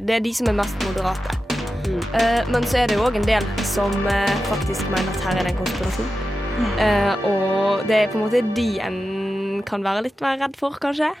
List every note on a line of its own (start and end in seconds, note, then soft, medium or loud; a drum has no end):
0.46 1.31 G1 loud
0.46 5.82 F4 medium
0.46 kick loud
0.46 closed hi-hat medium
0.55 5.83 A#4 medium
0.63 snare soft
0.63 closed hi-hat medium
0.63 closed hi-hat loud
0.75 3.24 D5 medium
0.80 snare loud
0.80 closed hi-hat medium
0.98 closed hi-hat medium
1.06 snare soft
1.15 closed hi-hat medium
1.24 snare soft
1.32 kick loud
1.32 closed hi-hat loud
1.32 closed hi-hat medium
1.50 2.00 G1 loud
1.50 snare loud
1.50 closed hi-hat medium
1.59 snare medium
1.67 closed hi-hat loud
1.67 closed hi-hat medium
1.85 kick loud
1.85 closed hi-hat medium
2.02 2.52 G1 loud
2.02 snare soft
2.02 closed hi-hat medium
2.19 snare loud
2.19 closed hi-hat medium
2.37 closed hi-hat loud
2.37 closed hi-hat medium
2.45 closed hi-hat soft
2.54 3.04 G1 loud
2.54 closed hi-hat medium
2.63 snare medium
2.71 kick loud
2.71 closed hi-hat medium
2.89 snare loud
2.89 closed hi-hat medium
2.97 kick medium
2.97 snare soft
2.97 snare medium
3.06 3.22 F1 loud
3.06 closed hi-hat medium
3.06 closed hi-hat loud
3.13 5.83 C5 medium
3.23 4.09 G1 loud
3.23 5.81 D3 medium
3.23 3.27 G3 medium
3.23 5.81 A#3 medium
3.23 5.81 G4 medium
3.23 5.81 D5 medium
3.23 kick loud
3.23 closed hi-hat medium
3.41 3.44 G3 medium
3.41 snare soft
3.41 closed hi-hat medium
3.58 3.67 G3 medium
3.58 snare loud
3.58 closed hi-hat medium
3.75 3.79 G4 loud
3.75 closed hi-hat medium
3.84 snare soft
3.93 3.99 G3 medium
3.93 closed hi-hat medium
4.10 kick loud
4.10 closed hi-hat loud
4.10 closed hi-hat medium
4.27 4.78 G1 medium
4.27 4.31 A#3 loud
4.27 snare loud
4.27 closed hi-hat medium
4.27 closed hi-hat loud
4.36 snare medium
4.45 snare loud
4.45 closed hi-hat medium
4.53 snare loud
4.53 closed hi-hat medium
4.62 4.66 G3 medium
4.62 kick loud
4.62 closed hi-hat medium
4.79 5.30 G1 loud
4.79 4.83 G3 medium
4.79 snare soft
4.79 closed hi-hat medium
4.97 5.06 G3 medium
4.97 snare loud
4.97 closed hi-hat medium
5.14 5.18 G4 loud
5.14 closed hi-hat medium
5.23 closed hi-hat soft
5.31 5.82 G1 loud
5.31 5.37 G3 medium
5.31 closed hi-hat medium
5.40 snare medium
5.49 kick loud
5.49 closed hi-hat medium
5.66 5.72 G3 medium
5.66 snare loud
5.66 closed hi-hat medium
5.66 open hi-hat medium
5.75 kick medium
5.75 snare medium
5.83 7.01 G1 loud
5.83 9.54 D3 medium
5.83 6.16 G3 loud
5.83 9.54 A#3 medium
5.83 9.54 F4 medium
5.83 9.54 G4 medium
5.83 9.54 D5 medium
5.83 kick loud
5.83 crash medium
5.89 9.54 A#4 medium
6.11 9.54 D5 medium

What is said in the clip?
Det er de som er mest moderate. Eh, men så er det jo òg en del som uh, faktisk mener at her er det en konspirasjon. Eh, og det er på en måte de en kan være litt mer redd for, kanskje.